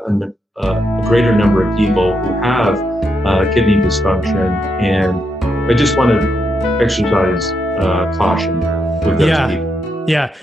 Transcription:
0.62 fretless electric bass A1, nylon-string guitar A2, flugelhorn E4
1.03 nylon-string guitar A3
1.43 fretless electric bass A1, nylon-string guitar E4
1.84 nylon-string guitar E3, flugelhorn F#4
2.23 nylon-string guitar C#4
2.64 nylon-string guitar E4, flugelhorn G#4
3.02 fretless electric bass D2, nylon-string guitar D3, flugelhorn A4
3.43 nylon-string guitar A3
3.83 fretless electric bass D2, nylon-string guitar F#4
4.23 nylon-string guitar A3, flugelhorn F#4
4.62 nylon-string guitar D4
5.02 nylon-string guitar F#4
5.41 fretless electric bass C#2, nylon-string guitar C#3, flugelhorn A4
5.82 nylon-string guitar A3
6.21 fretless electric bass C#2, nylon-string guitar E4
6.60 nylon-string guitar A3, flugelhorn B4
7.01 nylon-string guitar C#4, flugelhorn A4
7.41 nylon-string guitar E4
7.81 fretless electric bass E2, nylon-string guitar E3, flugelhorn E4
8.22 nylon-string guitar A3
8.61 fretless electric bass E2, nylon-string guitar E4
9.02 fretless electric bass E2, nylon-string guitar E3
9.42 nylon-string guitar B3
9.83 nylon-string guitar F#4

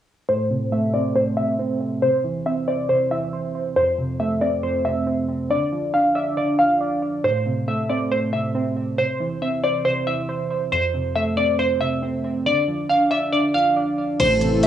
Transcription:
0.28 synth keys A2, synth pluck C5
0.50 synth keys C3
0.72 synth keys A3, synth pluck E5
0.94 synth keys C4, synth pluck D5
1.15 synth keys A2, synth pluck C5
1.37 synth keys C3, synth pluck E5
1.59 synth keys C4
1.81 synth keys C4
2.02 synth keys C3, synth pluck C5
2.24 synth keys E3
2.46 synth keys C4, synth pluck E5
2.68 synth keys C5, synth pluck D5
2.89 synth keys C3, synth pluck C5
3.11 synth keys E3, synth pluck E5
3.33 synth keys C5
3.55 synth keys C5
3.76 synth keys F2, synth pluck C5
3.98 synth keys C3
4.20 synth keys A3, synth pluck E5
4.41 synth keys C4, synth pluck D5
4.63 synth keys F2, synth pluck C5
4.85 synth keys C3, synth pluck E5
5.07 synth keys C4
5.28 synth keys C4
5.50 synth keys D3, synth pluck D5
5.72 synth keys F3
5.94 synth keys D4, synth pluck F5
6.15 synth keys D5, synth pluck E5
6.37 synth keys D3, synth pluck D5
6.59 synth keys F3, synth pluck F5
6.81 synth keys D5
7.02 synth keys D5
7.24 synth keys A2, synth pluck C5
7.46 synth keys C3
7.68 synth keys A3, synth pluck E5
7.89 synth keys C4, synth pluck D5
8.11 synth keys A2, synth pluck C5
8.33 synth keys C3, synth pluck E5
8.55 synth keys C4
8.77 synth keys C4
8.98 synth keys C3, synth pluck C5
9.20 synth keys E3
9.42 synth keys C4, synth pluck E5
9.64 synth keys C5, synth pluck D5
9.85 synth keys C3, synth pluck C5
10.07 synth keys E3, synth pluck E5
10.29 synth keys C5
10.51 synth keys C5
10.72 synth keys F2, synth pluck C5
10.94 synth keys C3
11.16 synth keys A3, synth pluck E5
11.37 synth keys C4, synth pluck D5
11.59 synth keys F2, synth pluck C5
11.81 synth keys C3, synth pluck E5
12.02 synth keys C4
12.24 synth keys C4
12.46 synth keys D3, synth pluck D5
12.68 synth keys F3
12.89 synth keys D4, synth pluck F5
13.11 synth keys D5, synth pluck E5
13.33 synth keys D3, synth pluck D5
13.54 synth keys F3, synth pluck F5
13.76 synth keys D5
13.98 synth keys D5
14.20 808-style bass A1, synth keys A2, analog synth pad E3 A3 C4 A4, synth pluck C5, closed hi-hat, crash
14.41 synth keys C3, closed hi-hat
14.63 closed hi-hat

